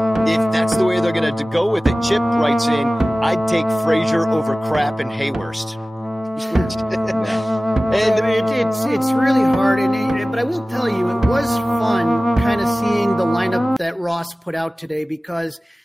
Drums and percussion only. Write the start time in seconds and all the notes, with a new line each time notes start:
0.16 frame drum
0.72 frame drum
1.86 frame drum
3.00 frame drum
4.75 frame drum
5.35 frame drum
6.55 frame drum
7.76 frame drum
9.54 frame drum
10.10 frame drum
11.23 frame drum
12.37 frame drum